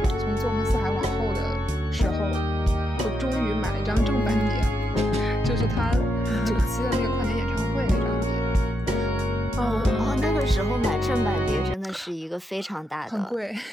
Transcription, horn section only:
\new Staff \with { instrumentName = "Horn section" } { \time 6/8 \key ges \lydian \tempo 4. = 61 << { <a a'>4. <a a'>4 r8 | r8 <g g'>4 <ees ees'>8 <ees ees'>8 <g g'>8 | <aes aes'>4. <aes aes'>4 r8 | <f bes bes'>4. <c' c''>8 <bes bes'>4 |
<aes aes'>8 <bes bes'>4 <bes bes'>4 r8 | r8 <aes aes'>4 <ges ges'>4. | } \\ { <des' ges'>4. <des' ges'>4. | r8 <bes ees'>4. r4 | <des' f'>4. <c' ees'>4. | <des' f'>4. r8 <des' f'>4 |
des'8 <des' ges'>4 <des' ges'>4. | r8 <c' ees'>4 <c' ees'>4. | } >> }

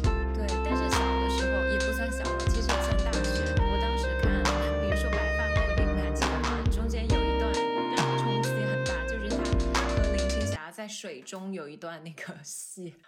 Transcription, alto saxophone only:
\new Staff \with { instrumentName = "Alto saxophone" } { \time 4/4 \key c \dorian \tempo 4 = 68 a'8 a'8 bes'8 c''4 r8 d''8 c''8 | bes'8 c''8 d''8 ees''2 r8 | bes'8 bes'4 c''4 r8 d''4 | }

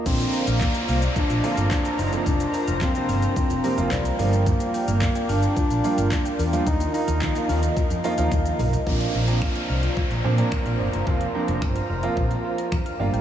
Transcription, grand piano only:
\new Staff \with { instrumentName = "Grand piano" } { \time 4/4 \key bes \major \tempo 4 = 109 <d f bes c' d'>4~ <d f bes c' d'>16 r4 r16 <d f bes c' f'>8. r8 <d f bes c' d'>16 | r4 <c f bes c' f'>16 <c f bes c' f'>8. r8 <c f bes c' g'>16 <c f bes c' f'>8. <f g bes d' f'>8~ | <f g bes d' f'>4 r4. <f g bes d' f'>8. r8 <f g bes d' f'>16 | r4 <ees f bes ees' f'>16 <ees f bes ees' f'>8. r8 <ees f bes ees' f'>16 <ees f bes ees' f'>8. r8 |
<f bes c' d'>8 r16 <f bes c' d'>4 r8. <f bes c' d'>16 <f bes c' d'>8. r8 | <f bes c' f'>16 r16 <f bes c' d'>8. r8 <f bes c' f'>4~ <f bes c' f'>16 bes''8 <g bes d' f' f''>8 | }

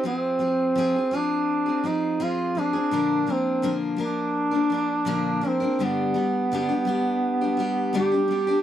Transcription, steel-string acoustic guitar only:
\new Staff \with { instrumentName = "Steel-string acoustic guitar" } { \time 4/4 \key bes \mixolydian \tempo 4 = 84 <f c' f' aes'>8 <f c' f' aes'>8 <f c' f' aes'>16 <c' f' aes'>16 <f c' f' aes'>8. <c' f' aes'>16 <f c' f' aes'>8 <f c' f' aes'>8 <f c' f' aes'>16 <c' f' aes'>16 | <bes, d f bes d' bes'>8 <f bes d' bes'>8 <bes, d f bes d' bes'>8 <f bes d' bes'>8. <f bes d' bes'>16 <f bes d' bes'>8 <bes, d f bes d' bes'>8 <f bes d' bes'>16 <f bes d' bes'>16 | <g, d g b d' g'>8 <g b d' g'>8 <g, d g b d' g'>16 <g b d' g'>16 <g b d' g'>8. <g b d' g'>16 <g b d' g'>8 <g, d g b d' g'>16 <g b d' g'>16 <g b d' g'>16 <g b d' g'>16 | }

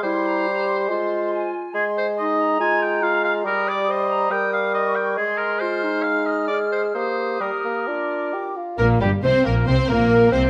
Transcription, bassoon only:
\new Staff \with { instrumentName = "Bassoon" } { \time 4/4 \key f \dorian \tempo 4 = 139 g2 aes4. r8 | \key ees \major aes2 aes2 | g2 g2 | aes1 |
bes4 g8 bes8 d'4 g'8 f'8 | bes8 g8 c'8 bes8 c'8 bes4 c'8 | }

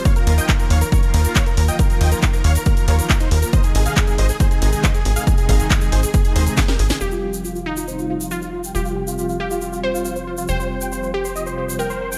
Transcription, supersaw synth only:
\new Staff \with { instrumentName = "Supersaw synth" } { \time 4/4 \key f \minor \tempo 4 = 138 <des'' f''>16 bes'16 bes'16 <ees'' g''>16 bes'16 bes'16 <des'' f''>16 bes'16 <bes' des''>16 bes'16 bes'16 bes'16 <des'' f''>16 bes'16 bes'16 <ees'' g''>16 | bes'16 bes'16 <ees'' g''>16 bes'16 bes'16 bes'16 <des'' f''>16 bes'16 bes'16 bes'16 <bes' des''>16 bes'16 bes'16 <ees' c''>16 bes'16 bes'16 | <c'' ees''>16 aes'16 aes'16 <aes' f''>16 aes'16 aes'16 <c'' ees''>16 aes'16 <aes' c''>16 aes'16 aes'16 aes'16 <c'' ees''>16 aes'16 aes'16 <aes' f''>16 | aes'16 aes'16 <aes' f''>16 aes'16 aes'16 aes'16 <aes' c''>16 aes'16 aes'16 aes'16 <aes' c''>16 aes'16 aes'16 <g' bes'>16 aes'16 aes'16 |
f''16 f'16 f'16 g''16 f'16 f'16 f''16 f'16 c''16 f'16 f'16 f'16 f''16 f'16 f'16 g''16 | f'16 f'16 g''16 f'16 f'16 f'16 f''16 f'16 f'16 f'16 c''16 f'16 f'16 c''16 f'16 f'16 | g''16 c''16 c''16 g''16 c''16 c''16 g''16 c''16 ees''16 c''16 c''16 c''16 g''16 c''16 c''16 g''16 | }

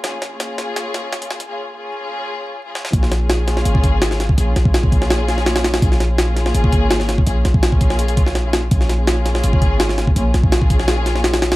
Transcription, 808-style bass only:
\new Staff \with { instrumentName = "808-style bass" } { \clef bass \time 4/4 \key bes \minor \tempo 4 = 166 bes,,2 aes,,2 | r1 | bes,,2 aes,,2 | bes,,8 bes,,16 bes,,2.~ bes,,16 |
bes,,2 aes,,2 | bes,,8 bes,,16 bes,,2.~ bes,,16 | bes,,2 aes,,2 | bes,,8 bes,,16 bes,,2.~ bes,,16 | }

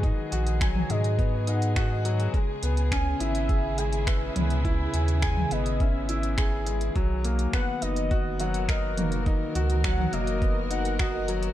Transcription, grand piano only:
\new Staff \with { instrumentName = "Grand piano" } { \time 4/4 \key cis \dorian \tempo 4 = 104 dis'8 fis'8 fis8 gis8 b8 dis'8 fis'8 fis8 | gis8 b8 cis'8 e'8 gis'8 gis8 b'8 b8 | e'8 gis'8 gis8 b8 cis'8 e'8 gis'8 gis8 | fis8 ais8 b8 dis'8 fis'8 fis8 ais'8 ais8 |
dis'8 fis'8 fis8 ais8 b8 dis'8 fis'8 fis8 | }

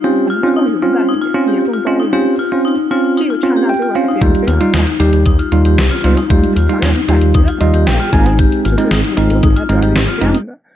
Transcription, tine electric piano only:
\new Staff \with { instrumentName = "Tine electric piano" } { \time 4/4 \key ees \mixolydian \tempo 4 = 115 << { r1 | r2. g''8 f''8 | r1 | r2 r8 ees''8 g''8 aes''8 |
r1 | } \\ { <c' des' f'>8 r16 <c' des' f'>8 r16 <c' des' f'>8 r8 <c' des' f'>8 r8 <c' des' f'>16 r16 | <c' des' f'>8 r16 <c' des' f'>8 r16 <c' des' f'>8 r8 <c' des' f'>8 r8 <c' des' f'>16 r16 | <g ees' f'>8 r16 <g ees' f'>8 r16 <g ees' g'>8 r8 <g ees' f'>8 r8 <g ees' f'>16 r16 | <g ees' f'>8 r16 <g ees' f'>8 r16 <g ees' f'>8 r8 <g ees' f'>8 r8 <aes c' ees'>8~ |
<aes c' ees'>8 r16 <aes c' ees'>8 r16 <aes c' ees'>8 r8 <aes c' ees'>8 r8 <aes c' ees'>16 r16 | } >> }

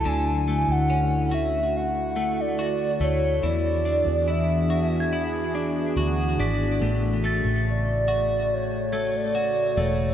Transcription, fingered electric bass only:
\new Staff \with { instrumentName = "Fingered electric bass" } { \clef bass \time 4/4 \key e \mixolydian \tempo 4 = 71 d,8. d,2~ d,8. d,8 | e,8. e,2~ e,16 d,8 gis,,8 | a,,8. a,,2~ a,,8. e,,8 | }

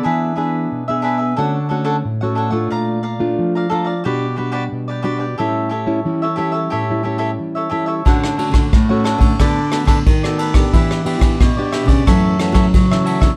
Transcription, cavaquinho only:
\new Staff \with { instrumentName = "Cavaquinho" } { \time 4/4 \key d \major \tempo 4 = 90 <d' gis' b' e''>8 <d' gis' b' e''>8. <gis' b' e''>16 <d' gis' b' e''>16 <gis' b' e''>16 <d' a' cis'' fis''>8 <d' a' cis'' fis''>16 <d' a' cis'' fis''>16 r16 <a' cis'' fis''>16 <d' a' cis'' fis''>16 <a' cis'' fis''>16 | <d'' f'' bes''>8 <d'' f'' bes''>8. <d'' f'' bes''>16 <a' d'' f'' bes''>16 <d'' f'' bes''>16 <fis' g' b' d''>8 <fis' g' b' d''>16 <fis' g' b' d''>16 r16 <g' b' d''>16 <fis' g' b' d''>16 <g' b' d''>16 | <g' a' cis'' e''>8 <g' a' cis'' e''>8. <a' cis'' e''>16 <g' a' cis'' e''>16 <a' cis'' e''>16 <g' a' cis'' e''>8 <g' a' cis'' e''>16 <g' a' cis'' e''>16 r16 <a' cis'' e''>16 <g' a' cis'' e''>16 <a' cis'' e''>16 | <d' a' cis'' fis''>8 <d' a' cis'' fis''>8. <a' cis'' fis''>16 <d' a' cis'' fis''>16 <a' cis'' fis''>16 <d' a' b' d''>8 <d' a' b' d''>16 <d' a' b' d''>16 r16 <a' b' d''>16 <d' a' b' d''>16 <a' b' d''>16 |
<e' g' b' d''>8 <e' g' b' d''>8. <g' b' d''>16 <e' g' b' d''>16 <g' b' d''>16 <fis' a' cis'' e''>8 <fis' a' cis'' e''>16 <fis' a' cis'' e''>16 r16 <a' cis'' e''>16 <fis' a' cis'' e''>16 <a' cis'' e''>16 | }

